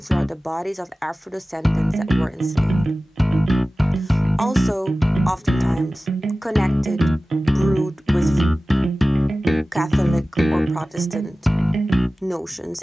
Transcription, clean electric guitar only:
1.78 muted clean electric guitar stroke
1.94 G#3
2.09 F#3
2.40 D#3
2.56 muted clean electric guitar stroke
2.70 F#3
2.86 D#3
3.17 muted clean electric guitar stroke
3.32 D#3
3.48 F#3
3.79 muted clean electric guitar stroke
3.94 F#3
4.25 muted clean electric guitar stroke
4.40 G#3
4.56 F#3
4.87 D#3
5.02 muted clean electric guitar stroke
5.16 F#3
5.47 F#3
5.62 muted clean electric guitar stroke
5.78 D#3
5.92 muted clean electric guitar stroke
6.07 F#3
6.23 G#3
6.69 muted clean electric guitar stroke
6.86 G#3
6.99 F3
7.31 D#3
7.47 muted clean electric guitar stroke
7.62 F3
7.77 D#3
8.08 muted clean electric guitar stroke
8.22 D#3
8.38 F3
8.69 muted clean electric guitar stroke
8.84 F3
9.16 muted clean electric guitar stroke
9.30 G#3
9.45 F3
9.76 D#3
9.92 muted clean electric guitar stroke
10.06 F3
10.37 F3
10.52 muted clean electric guitar stroke
10.67 D#3
10.81 muted clean electric guitar stroke
10.97 F3
11.13 G#3
11.59 muted clean electric guitar stroke
11.74 G#3
11.90 F#3

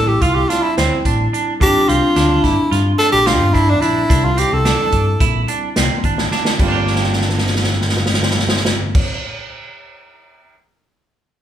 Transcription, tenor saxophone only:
0.07 G4
0.22 F4
0.35 G4
0.49 F4
0.63 E4
0.77 C4
1.62 G4
1.89 F4
2.44 E4
2.98 A4
3.12 G4
3.27 F4
3.54 E4
3.69 D4
3.81 E4
4.24 F4
4.39 G4
4.53 A4

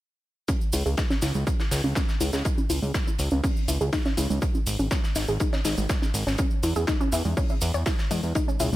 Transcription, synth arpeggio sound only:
0.48 C#4
0.73 E4
0.86 G#4
0.98 D#4
1.10 C#4
1.22 E4
1.35 G#3
1.47 C#5
1.60 C#4
1.84 C#4
1.96 C#4
2.21 E4
2.33 G#4
2.45 D#4
2.58 C#4
2.70 E4
2.82 G#3
2.94 C#5
3.07 C#4
3.32 C#4
3.44 C#4
3.68 E4
3.81 G#4
3.93 D#4
4.06 C#4
4.17 E4
4.30 G#3
4.42 C#5
4.55 C#4
4.79 C#4
4.91 C#4
5.16 D#4
5.29 G#4
5.41 D#4
5.53 C#4
5.65 D#4
5.78 G#3
5.90 C#5
6.02 C#4
6.27 C#4
6.39 C#4
6.63 E4
6.76 G#4
6.88 D#4
7.01 C#4
7.13 E4
7.25 G#3
7.37 C#5
7.50 C#4
7.74 C#5
7.86 E4
8.11 G#3
8.23 G#3
8.35 D#4
8.48 C#4
8.60 E4

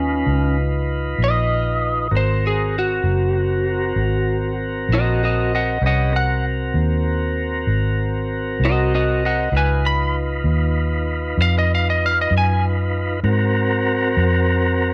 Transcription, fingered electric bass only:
Already playing: D#2
0.26 C#2
1.18 A#1
2.11 G#1
3.03 F#1
3.96 G#1
4.89 A#1
5.82 C2
6.74 D#2
7.67 G#1
8.60 C2
9.52 C#2
10.44 D#2
11.37 F2
12.31 F#2
13.24 G#2
14.17 F2

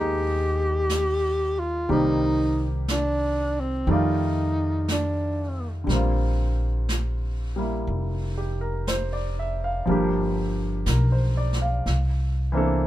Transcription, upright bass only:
Already playing: D#2
1.89 C2
3.87 F2
5.87 A#1
7.87 F1
9.87 G1
10.86 B1
11.86 C2

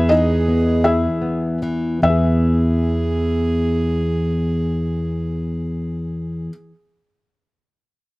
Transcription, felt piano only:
Already playing: E5
0.09 D#4 G#4 D#5
0.84 E4 G#4 E5
2.03 E5

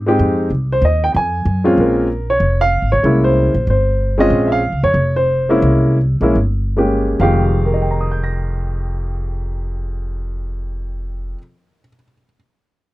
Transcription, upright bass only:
Already playing: G#2
0.19 F2
0.50 C2
0.82 D#2
1.14 F2
1.45 F#2
1.78 A#1
2.40 F1
2.82 G#1
2.93 A#1
3.04 C2
3.54 A#1
3.67 G1
4.30 A#1
4.72 C#2
4.83 F2
4.94 F1
5.62 C2
6.21 A#1
6.35 G1
7.20 F1

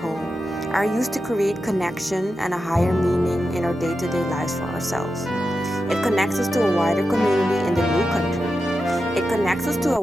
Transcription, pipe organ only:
Already playing: F3 A#3 D4 F4
0.15 D#3 D#4 G4
2.75 C3 A3 D4 F4
5.29 D3 G3 G4
7.77 F3 A#3 D4 F4

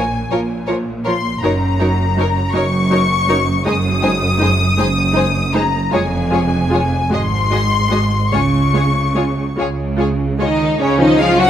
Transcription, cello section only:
Already playing: A#2
0.31 A#2
1.43 F#2
2.55 F#2
3.65 F#2
4.77 F#2
5.93 F2
7.11 G#2
8.32 C#3
9.58 C#3
10.40 D#3
10.80 C#3
11.00 D#3
11.18 F3
11.37 F#3

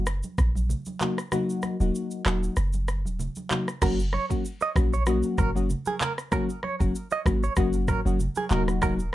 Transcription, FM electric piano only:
1.01 F#3 A#3 D#4 F#4
1.32 F#3 A#3 D#4 F#4
1.80 F#3 A#3 D#4 F#4
2.25 F#3 A#3 D#4 F#4
3.50 F#3 A#3 D#4 F#4
3.82 F#3 A#3 C#4 F#4
4.30 F#3 A#3 C#4 F#4
4.75 F#3 A#3 C#4 F#4
5.07 F#3 A#3 C#4 F#4
5.55 F#3 A#3 C#4 F#4
6.32 F#3 A#3 C#4 F#4
6.80 F#3 A#3 C#4 F#4
7.25 F#3 A#3 C#4 F#4
7.57 F#3 A#3 C#4 F#4
8.05 F#3 A#3 C#4 F#4
8.51 F#3 A#3 D#4 F#4
8.82 F#3 A#3 D#4 F#4

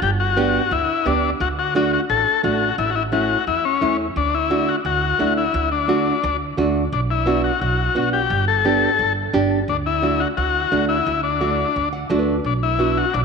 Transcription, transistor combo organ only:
0.03 G4
0.20 F#4
0.72 E4
1.07 D4
1.41 F#4
1.59 F#4
1.76 F#4
1.93 F#4
2.10 A4
2.44 F#4
2.78 E4
2.90 F#4
2.95 E4
3.13 F#4
3.48 E4
3.65 C#4
4.17 D4
4.34 E4
4.69 F#4
4.86 F#4
5.38 E4
5.72 D4
6.93 D4
7.11 E4
7.44 F#4
7.61 F#4
8.13 G4
8.48 A4
9.69 D4
9.86 E4
10.20 F#4
10.37 F#4
10.89 E4
11.23 D4
12.46 D4
12.63 E4
12.97 F#4
13.14 D4

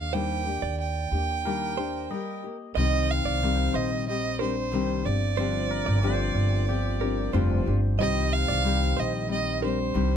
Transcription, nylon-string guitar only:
Already playing: A#3 D4 G4
0.13 D#3 G3 A#3 D4 G4
0.45 A#3 D4 G4
1.12 A#3 D4 G4
1.45 D#3 G3 A#3 D4 G4
1.77 A#3 D4 G4
2.10 G3 A#3 G4
2.44 A#3 G4
2.77 C3 D#3 G3 C4 G4
3.42 C3 D#3 G3 C4 G4
4.07 G3 C4 G4
4.40 G3 C4 D4 G4
4.72 C3 D#3 G3 C4 D4 G4
5.03 F3 C4 D4 G4
5.37 G2 D3 F3 C4 D4 G4
6.02 G2 D3 F3 C4 D4 G4
6.67 F3 C4 D4 G4
7.00 F3 C4 D4 G4
7.32 G2 D3 F3 C4 D4 G4
7.66 F3 C4 D4 G4
7.98 C3 D#3 G3 C4 G4
8.64 C3 D#3 G3 C4 G4
9.28 G3 C4 G4
9.62 G3 C4 D4 G4
9.94 C3 D#3 G3 C4 D4 G4

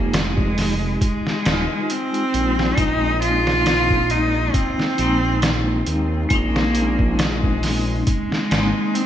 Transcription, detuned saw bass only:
Already playing: F1
1.46 D#1
2.34 A#1
2.78 A#1
4.98 A#1
5.87 D#2
6.31 A#1
8.51 G#1

